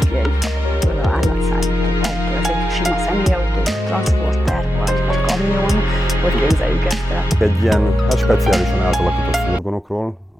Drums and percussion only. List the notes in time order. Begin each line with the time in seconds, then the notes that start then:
0.02 kick, closed hi-hat
0.25 cross-stick
0.42 snare, closed hi-hat
0.82 kick, closed hi-hat
1.04 kick
1.23 kick, closed hi-hat
1.63 closed hi-hat
2.04 snare, closed hi-hat
2.45 closed hi-hat
2.85 closed hi-hat
3.26 kick, closed hi-hat
3.66 snare, closed hi-hat
4.06 kick, closed hi-hat
4.48 kick, closed hi-hat
4.87 closed hi-hat
5.29 snare, closed hi-hat
5.69 closed hi-hat
6.10 closed hi-hat
6.51 kick, closed hi-hat
6.91 snare, closed hi-hat
7.31 kick, closed hi-hat
7.72 kick, closed hi-hat
8.11 closed hi-hat
8.53 snare, closed hi-hat
8.93 closed hi-hat
9.34 closed hi-hat